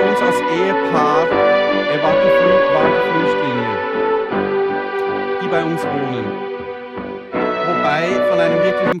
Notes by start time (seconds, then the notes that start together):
Already playing: D3 F#3 B3 D4 F#4 B4
0.18 B1 B2 B3
0.55 C#4 A4, taiko low
0.92 B1 B2 B3, taiko low
1.12 B4
1.30 G1 G2 D3 G3 B3 G4 B4 D5, taiko
1.68 G1 G2 B3 D4
2.04 G1 G2 G3 E4 C#5
2.43 G1 G2 B3 D4
2.79 G1 G2 D3 G3 B3 E4 B4, taiko
3.17 G1 G2 B3 D4
3.55 C#4 A4, taiko low
3.92 G1 G2 B3, taiko low
4.28 G1 G2 D3 G3 B3 G4 B4, taiko
4.69 G1 G2 B3
5.07 G1 G2 G3
5.45 G1 G2 B3
5.82 G1 G2 D3 G3 B3, taiko
6.21 G1 G2 B3, taiko low-mid
6.60 taiko low-mid
6.96 G1 G2 B3, taiko low
7.31 B1 B2 D3 F#3 B3 F#4 B4 E5
7.36 taiko
7.72 B1 B2 B3
8.08 B1 B2 F#3 D5
8.47 B1 B2 B3
8.83 B1 B2 D3 F#3 B3 F#4 C#5, taiko